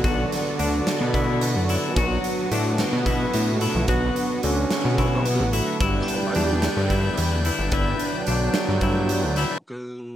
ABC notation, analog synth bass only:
X:1
M:7/8
L:1/16
Q:1/4=109
K:Bm
V:1 name="Analog synth bass" clef=bass
B,,,2 z2 D,,2 z B,,4 F,,2 z | B,,,2 z2 A,,3 B,,3 A,,3 B,,, | B,,,2 z2 D,,2 z B,,4 A,,,2 z | G,,,2 z2 E,,3 G,,3 E,,3 G,,, |
G,,,2 z2 B,,,2 z G,,4 D,,2 z |]